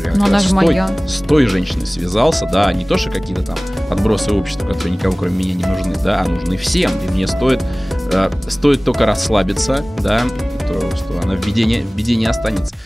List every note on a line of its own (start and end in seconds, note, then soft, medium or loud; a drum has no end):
0.00 0.22 B3 medium
0.00 0.22 B4 medium
0.05 0.44 G1 loud
0.05 kick loud
0.15 closed hi-hat medium
0.20 closed hi-hat medium
0.25 0.43 C#4 medium
0.25 0.42 C#5 medium
0.25 snare loud
0.25 closed hi-hat medium
0.30 closed hi-hat medium
0.46 0.66 G1 loud
0.46 0.63 D4 medium
0.46 0.63 D5 medium
0.46 kick medium
0.46 open hi-hat medium
0.64 0.97 F#1 loud
0.64 3.92 E3 medium
0.64 3.93 F#3 medium
0.64 3.94 A3 medium
0.64 0.84 E4 medium
0.64 0.84 E5 loud
0.64 kick loud
0.64 closed hi-hat medium
0.70 3.95 C#4 medium
0.87 1.27 C#4 medium
0.87 1.26 C#5 medium
0.87 closed hi-hat medium
0.98 1.08 F#1 loud
0.98 kick medium
0.98 closed hi-hat medium
1.08 1.28 F#1 loud
1.29 1.69 F#1 loud
1.29 2.29 B3 medium
1.29 2.28 B4 medium
1.29 kick medium
1.29 closed hi-hat medium
1.49 snare loud
1.49 closed hi-hat medium
1.70 2.30 F#1 loud
1.70 kick loud
1.80 closed hi-hat medium
2.12 closed hi-hat medium
2.32 2.54 F#1 loud
2.32 2.50 E4 medium
2.32 2.49 E5 loud
2.32 kick loud
2.32 closed hi-hat medium
2.53 2.63 F#2 loud
2.53 2.92 C#4 medium
2.53 2.92 C#5 medium
2.53 closed hi-hat medium
2.63 2.93 F#1 loud
2.63 kick medium
2.63 closed hi-hat medium
2.94 3.27 F#1 loud
2.94 3.53 A3 medium
2.94 3.53 A4 medium
2.94 kick medium
2.94 closed hi-hat medium
3.15 closed hi-hat medium
3.25 3.35 A2 loud
3.36 3.75 F#1 loud
3.36 kick loud
3.46 closed hi-hat medium
3.56 3.74 B3 medium
3.56 3.73 B4 medium
3.56 snare loud
3.56 closed hi-hat soft
3.67 closed hi-hat medium
3.77 3.97 F#1 loud
3.77 3.94 C#4 medium
3.77 3.94 C#5 medium
3.77 kick loud
3.77 closed hi-hat medium
3.95 4.28 G1 loud
3.95 7.23 D3 medium
3.95 7.24 G3 medium
3.95 7.25 B3 medium
3.95 4.15 D4 medium
3.95 4.15 D5 medium
3.95 kick loud
3.95 closed hi-hat medium
4.18 4.58 C#4 medium
4.18 4.58 C#5 medium
4.18 closed hi-hat medium
4.29 4.38 D2 loud
4.29 kick medium
4.29 closed hi-hat medium
4.39 4.59 G1 loud
4.60 4.92 D2 loud
4.60 5.60 B3 medium
4.60 5.59 B4 medium
4.60 kick medium
4.60 closed hi-hat medium
4.80 snare loud
4.80 closed hi-hat medium
4.91 5.01 G2 medium
5.01 5.34 G2 loud
5.01 kick loud
5.11 closed hi-hat medium
5.32 5.49 D2 loud
5.43 closed hi-hat medium
5.48 5.62 G2 loud
5.63 5.93 G1 loud
5.63 5.81 E4 medium
5.63 5.80 E5 loud
5.63 kick loud
5.63 closed hi-hat medium
5.84 6.23 D4 medium
5.84 6.23 D5 medium
5.84 closed hi-hat medium
5.94 6.24 G1 loud
5.94 kick loud
5.94 closed hi-hat medium
6.25 6.65 G1 loud
6.25 6.84 B3 medium
6.25 6.84 B4 medium
6.25 kick medium
6.25 closed hi-hat medium
6.46 closed hi-hat medium
6.67 7.06 G1 loud
6.67 kick medium
6.77 closed hi-hat medium
6.82 closed hi-hat medium
6.87 7.05 C#4 medium
6.87 7.04 C#5 medium
6.87 snare loud
6.87 closed hi-hat medium
6.93 closed hi-hat medium
7.08 7.28 G1 loud
7.08 7.25 D4 medium
7.08 7.25 D5 medium
7.08 kick medium
7.08 open hi-hat medium
7.26 7.59 F#1 loud
7.26 10.54 E3 medium
7.26 10.55 F#3 medium
7.26 10.56 A3 medium
7.26 7.46 E4 medium
7.26 7.46 E5 loud
7.26 kick loud
7.26 closed hi-hat medium
7.32 10.57 C#4 medium
7.49 7.89 C#4 medium
7.49 7.88 C#5 medium
7.49 closed hi-hat medium
7.60 7.70 F#1 loud
7.60 kick loud
7.60 closed hi-hat medium
7.70 7.90 F#1 loud
7.91 8.31 F#1 loud
7.91 8.91 B3 medium
7.91 8.90 B4 medium
7.91 kick medium
7.91 closed hi-hat medium
8.11 snare loud
8.11 closed hi-hat medium
8.32 8.92 F#1 loud
8.32 kick loud
8.42 closed hi-hat medium
8.74 closed hi-hat medium
8.94 9.17 F#1 loud
8.94 9.12 E4 medium
8.94 9.11 E5 loud
8.94 kick loud
8.94 closed hi-hat medium
9.15 9.25 F#2 loud
9.15 9.54 C#4 medium
9.15 9.54 C#5 medium
9.15 closed hi-hat medium
9.25 9.55 F#1 loud
9.25 kick medium
9.25 closed hi-hat medium
9.56 9.89 F#1 loud
9.56 10.15 A3 medium
9.56 10.15 A4 medium
9.56 kick medium
9.56 closed hi-hat medium
9.77 closed hi-hat medium
9.87 9.97 A2 medium
9.98 10.37 F#1 loud
9.98 kick loud
10.08 closed hi-hat medium
10.18 10.36 B3 medium
10.18 10.35 B4 medium
10.18 snare loud
10.18 closed hi-hat soft
10.29 closed hi-hat medium
10.39 10.59 F#1 loud
10.39 10.56 C#4 medium
10.39 10.56 C#5 medium
10.39 kick loud
10.39 closed hi-hat medium
10.60 10.90 G1 loud
10.60 10.77 D4 medium
10.60 10.77 D5 medium
10.60 kick loud
10.60 closed hi-hat medium
10.81 11.20 C#4 medium
10.81 11.20 C#5 medium
10.81 closed hi-hat medium
10.91 11.01 D2 loud
10.91 kick medium
10.91 closed hi-hat medium
11.01 11.21 G1 loud
11.22 11.54 D2 loud
11.22 12.22 B3 medium
11.22 12.21 B4 medium
11.22 kick medium
11.22 closed hi-hat medium
11.42 snare loud
11.42 closed hi-hat medium
11.53 11.63 G2 medium
11.63 11.96 G2 loud
11.63 kick loud
11.74 closed hi-hat medium
11.94 12.11 D2 loud
12.05 closed hi-hat medium
12.10 12.25 G2 loud
12.25 12.55 G1 loud
12.25 12.43 E4 medium
12.25 12.42 E5 loud
12.25 kick loud
12.25 closed hi-hat medium
12.46 12.68 D4 medium
12.46 12.68 D5 medium
12.46 closed hi-hat medium
12.56 12.68 G1 loud
12.56 kick medium
12.56 closed hi-hat medium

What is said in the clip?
Я Но как она раз же с той, моя. с той женщиной связался, да, не то, что какие-то там отбросы общества, которые никому, кроме меня, не нужны, да, а нужны всем. И мне стоит, э, стоит только расслабиться, да, то, что она в беде, не, в беде не останется.